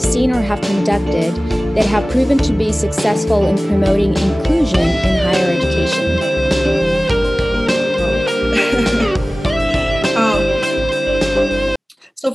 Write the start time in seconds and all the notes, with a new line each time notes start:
0.03 A#1 D3 F3 A#3 D4 F4 A4 D5, kick, closed hi-hat
0.18 muted clean electric guitar stroke
0.33 A#1 F4 A4 D5, closed hi-hat
0.48 F4 A4 D5
0.62 F4 A4 D5, snare, closed hi-hat
0.77 F3 A#3 D4 A4, muted clean electric guitar stroke
0.92 C2, muted clean electric guitar stroke, closed hi-hat
1.06 F3 A#3 D4 F4 A4 D5
1.21 closed hi-hat
1.36 D2, muted clean electric guitar stroke
1.50 F3 A#3 D4 F4 A4 D5, kick, closed hi-hat
1.65 A#1, muted clean electric guitar stroke
1.80 A#1 D4 A#4, muted clean electric guitar stroke, snare, closed hi-hat
1.95 F4 A4 D5
2.10 C2 E4 C5, muted clean electric guitar stroke, open hi-hat
2.24 D4 A#4, muted clean electric guitar stroke
2.38 D2 E3 A3 D4 E4 A4 D5, kick, closed hi-hat
2.53 muted clean electric guitar stroke
2.68 D2 E4 A4 D5, closed hi-hat
2.83 E4 A4 D5
2.98 E4 A4 D5, snare, closed hi-hat
3.12 E3 A3 D4 A4, muted clean electric guitar stroke
3.27 D2, muted clean electric guitar stroke, closed hi-hat
3.41 E3 A3 D4 E4 G4 A4 D5
3.57 closed hi-hat
3.71 E2, muted clean electric guitar stroke
3.85 E3 A3 D4 E4 A4 D5, kick, closed hi-hat
4.00 C2, muted clean electric guitar stroke
4.15 D2 G5, snare, closed hi-hat
4.30 G4 E5, muted clean electric guitar stroke
4.44 A#1 E4 A4 C5 D5, kick, open hi-hat
4.59 D5, muted clean electric guitar stroke
4.74 C2 D3 E3 G3 C4 D4 E4 G4 D5 E5, kick, crash
4.88 muted clean electric guitar stroke, closed hi-hat
5.03 C2 E4 G4 D5, kick, closed hi-hat
5.18 E4 G4 D5
5.32 E4 G4 C5 D5, snare, closed hi-hat, tambourine
5.47 muted clean electric guitar stroke
5.62 D2 D3 C4 D4 G4, muted clean electric guitar stroke, closed hi-hat
5.68 E3
5.77 E4 G4 D5
5.92 C5, closed hi-hat
6.06 E2, muted clean electric guitar stroke
6.21 E4 G4 D5, closed hi-hat
6.36 C2, muted clean electric guitar stroke
6.50 C2, muted clean electric guitar stroke, snare, closed hi-hat, tambourine
6.65 E3 C4 D4 E4 G4 D5
6.80 F1, muted clean electric guitar stroke, open hi-hat
6.95 muted clean electric guitar stroke
7.09 G1 D3 G3 A#3 D4 G4 A#4 D5, kick, closed hi-hat
7.24 G3 A#3 D4 C5, muted clean electric guitar stroke, closed hi-hat
7.38 G1 G4 A#4 D5, kick, closed hi-hat
7.53 G3 A#3 D4 G4 A#4 D5
7.68 G4 A#4 C5 D5, snare, closed hi-hat, tambourine
7.83 muted clean electric guitar stroke
7.98 A1, muted clean electric guitar stroke, closed hi-hat
8.12 G4 A#4 D5
8.27 A#4, closed hi-hat
8.42 A#1, muted clean electric guitar stroke
8.56 G4 A#4 D5, closed hi-hat
8.71 G1, muted clean electric guitar stroke, closed hi-hat
8.86 A1, muted clean electric guitar stroke, snare, closed hi-hat, tambourine
9.00 G4 A#4 D5
9.15 F1, muted clean electric guitar stroke, kick, open hi-hat
9.30 muted clean electric guitar stroke
9.44 G1 G3 C4 D4 E4 G4 C5 D5 E5, kick, closed hi-hat
9.59 muted clean electric guitar stroke, closed hi-hat
9.74 G1 E4 G4 D5, kick, closed hi-hat
9.89 E4 G4 D5
10.03 E4 G4 C5 D5, snare, closed hi-hat, tambourine
10.18 muted clean electric guitar stroke
10.33 G1 G3 D4 E4 C5, muted clean electric guitar stroke, closed hi-hat
10.48 E4 G4 D5
10.62 E4 G4 C5 D5, closed hi-hat
10.77 A1, muted clean electric guitar stroke
10.92 muted clean electric guitar stroke, closed hi-hat
11.06 G1 E4 G4 D5
11.21 G1, muted clean electric guitar stroke, snare, closed hi-hat, tambourine
11.35 G3 D4 E4 G4 C5 D5
11.51 G1, muted clean electric guitar stroke, open hi-hat
11.65 muted clean electric guitar stroke